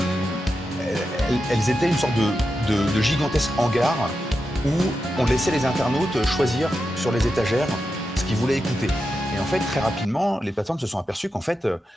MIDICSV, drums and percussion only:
0, 0, Header, 1, 2, 480
1, 0, Start_track
1, 0, Key_signature, 3, "minor"
1, 0, Tempo, 480769
1, 1432, Time_signature, 4, 2, 24, 8
1, 10033, End_track
2, 0, Start_track
2, 0, Title_t, "Drums"
2, 114, Note_on_c, 9, 42, 48
2, 214, Note_off_c, 9, 42, 0
2, 233, Note_on_c, 9, 42, 80
2, 332, Note_off_c, 9, 42, 0
2, 469, Note_on_c, 9, 36, 122
2, 469, Note_on_c, 9, 42, 112
2, 569, Note_off_c, 9, 36, 0
2, 569, Note_off_c, 9, 42, 0
2, 710, Note_on_c, 9, 42, 80
2, 810, Note_off_c, 9, 42, 0
2, 947, Note_on_c, 9, 42, 99
2, 950, Note_on_c, 9, 38, 104
2, 1047, Note_off_c, 9, 42, 0
2, 1050, Note_off_c, 9, 38, 0
2, 1072, Note_on_c, 9, 42, 48
2, 1172, Note_off_c, 9, 42, 0
2, 1190, Note_on_c, 9, 36, 102
2, 1190, Note_on_c, 9, 42, 79
2, 1290, Note_off_c, 9, 36, 0
2, 1290, Note_off_c, 9, 42, 0
2, 1432, Note_on_c, 9, 42, 101
2, 1531, Note_off_c, 9, 42, 0
2, 1551, Note_on_c, 9, 42, 48
2, 1651, Note_off_c, 9, 42, 0
2, 1668, Note_on_c, 9, 42, 80
2, 1768, Note_off_c, 9, 42, 0
2, 1909, Note_on_c, 9, 42, 95
2, 1912, Note_on_c, 9, 38, 111
2, 2009, Note_off_c, 9, 42, 0
2, 2012, Note_off_c, 9, 38, 0
2, 2155, Note_on_c, 9, 42, 72
2, 2255, Note_off_c, 9, 42, 0
2, 2391, Note_on_c, 9, 36, 125
2, 2393, Note_on_c, 9, 42, 100
2, 2491, Note_off_c, 9, 36, 0
2, 2493, Note_off_c, 9, 42, 0
2, 2627, Note_on_c, 9, 42, 72
2, 2726, Note_off_c, 9, 42, 0
2, 2751, Note_on_c, 9, 42, 49
2, 2851, Note_off_c, 9, 42, 0
2, 2868, Note_on_c, 9, 42, 96
2, 2871, Note_on_c, 9, 38, 110
2, 2968, Note_off_c, 9, 42, 0
2, 2971, Note_off_c, 9, 38, 0
2, 3110, Note_on_c, 9, 42, 71
2, 3210, Note_off_c, 9, 42, 0
2, 3348, Note_on_c, 9, 42, 98
2, 3351, Note_on_c, 9, 36, 110
2, 3448, Note_off_c, 9, 42, 0
2, 3450, Note_off_c, 9, 36, 0
2, 3592, Note_on_c, 9, 42, 81
2, 3691, Note_off_c, 9, 42, 0
2, 3714, Note_on_c, 9, 42, 53
2, 3814, Note_off_c, 9, 42, 0
2, 3825, Note_on_c, 9, 42, 97
2, 3828, Note_on_c, 9, 38, 113
2, 3925, Note_off_c, 9, 42, 0
2, 3928, Note_off_c, 9, 38, 0
2, 3947, Note_on_c, 9, 42, 49
2, 4047, Note_off_c, 9, 42, 0
2, 4070, Note_on_c, 9, 42, 80
2, 4170, Note_off_c, 9, 42, 0
2, 4196, Note_on_c, 9, 38, 34
2, 4296, Note_off_c, 9, 38, 0
2, 4309, Note_on_c, 9, 36, 122
2, 4309, Note_on_c, 9, 42, 114
2, 4409, Note_off_c, 9, 36, 0
2, 4409, Note_off_c, 9, 42, 0
2, 4434, Note_on_c, 9, 38, 32
2, 4534, Note_off_c, 9, 38, 0
2, 4546, Note_on_c, 9, 42, 79
2, 4548, Note_on_c, 9, 36, 82
2, 4646, Note_off_c, 9, 42, 0
2, 4648, Note_off_c, 9, 36, 0
2, 4788, Note_on_c, 9, 42, 109
2, 4791, Note_on_c, 9, 38, 109
2, 4888, Note_off_c, 9, 42, 0
2, 4891, Note_off_c, 9, 38, 0
2, 4907, Note_on_c, 9, 42, 45
2, 5006, Note_off_c, 9, 42, 0
2, 5024, Note_on_c, 9, 42, 85
2, 5124, Note_off_c, 9, 42, 0
2, 5261, Note_on_c, 9, 49, 101
2, 5267, Note_on_c, 9, 36, 116
2, 5361, Note_off_c, 9, 49, 0
2, 5367, Note_off_c, 9, 36, 0
2, 5380, Note_on_c, 9, 42, 48
2, 5480, Note_off_c, 9, 42, 0
2, 5496, Note_on_c, 9, 42, 83
2, 5596, Note_off_c, 9, 42, 0
2, 5742, Note_on_c, 9, 42, 99
2, 5745, Note_on_c, 9, 38, 112
2, 5842, Note_off_c, 9, 42, 0
2, 5845, Note_off_c, 9, 38, 0
2, 5991, Note_on_c, 9, 42, 79
2, 6091, Note_off_c, 9, 42, 0
2, 6114, Note_on_c, 9, 38, 32
2, 6214, Note_off_c, 9, 38, 0
2, 6224, Note_on_c, 9, 42, 103
2, 6229, Note_on_c, 9, 36, 122
2, 6324, Note_off_c, 9, 42, 0
2, 6329, Note_off_c, 9, 36, 0
2, 6353, Note_on_c, 9, 38, 31
2, 6453, Note_off_c, 9, 38, 0
2, 6468, Note_on_c, 9, 42, 68
2, 6567, Note_off_c, 9, 42, 0
2, 6592, Note_on_c, 9, 42, 51
2, 6691, Note_off_c, 9, 42, 0
2, 6711, Note_on_c, 9, 42, 102
2, 6714, Note_on_c, 9, 38, 109
2, 6810, Note_off_c, 9, 42, 0
2, 6813, Note_off_c, 9, 38, 0
2, 6953, Note_on_c, 9, 42, 71
2, 7053, Note_off_c, 9, 42, 0
2, 7190, Note_on_c, 9, 42, 95
2, 7193, Note_on_c, 9, 36, 113
2, 7290, Note_off_c, 9, 42, 0
2, 7293, Note_off_c, 9, 36, 0
2, 7436, Note_on_c, 9, 42, 77
2, 7536, Note_off_c, 9, 42, 0
2, 7555, Note_on_c, 9, 42, 51
2, 7655, Note_off_c, 9, 42, 0
2, 7671, Note_on_c, 9, 42, 101
2, 7674, Note_on_c, 9, 38, 109
2, 7771, Note_off_c, 9, 42, 0
2, 7774, Note_off_c, 9, 38, 0
2, 7789, Note_on_c, 9, 42, 49
2, 7889, Note_off_c, 9, 42, 0
2, 7910, Note_on_c, 9, 42, 81
2, 8010, Note_off_c, 9, 42, 0
2, 8041, Note_on_c, 9, 38, 32
2, 8141, Note_off_c, 9, 38, 0
2, 8151, Note_on_c, 9, 42, 110
2, 8154, Note_on_c, 9, 36, 116
2, 8251, Note_off_c, 9, 42, 0
2, 8254, Note_off_c, 9, 36, 0
2, 8393, Note_on_c, 9, 42, 78
2, 8493, Note_off_c, 9, 42, 0
2, 8633, Note_on_c, 9, 42, 101
2, 8636, Note_on_c, 9, 38, 107
2, 8732, Note_off_c, 9, 42, 0
2, 8735, Note_off_c, 9, 38, 0
2, 8759, Note_on_c, 9, 42, 50
2, 8859, Note_off_c, 9, 42, 0
2, 8875, Note_on_c, 9, 36, 110
2, 8877, Note_on_c, 9, 49, 108
2, 8975, Note_off_c, 9, 36, 0
2, 8977, Note_off_c, 9, 49, 0
2, 9240, Note_on_c, 9, 42, 53
2, 9340, Note_off_c, 9, 42, 0
2, 9352, Note_on_c, 9, 42, 83
2, 9451, Note_off_c, 9, 42, 0
2, 9591, Note_on_c, 9, 42, 108
2, 9594, Note_on_c, 9, 38, 115
2, 9691, Note_off_c, 9, 42, 0
2, 9694, Note_off_c, 9, 38, 0
2, 9830, Note_on_c, 9, 42, 85
2, 9930, Note_off_c, 9, 42, 0
2, 10033, End_track
0, 0, End_of_file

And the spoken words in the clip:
elles, étaient une sorte de, gigantesque hangar où on laissait les internautes choisir sur les étagères ce qu'ils voulaient écouter. Et en fait, très rapidement, les plateformes se sont aperçues qu'en fait, euh,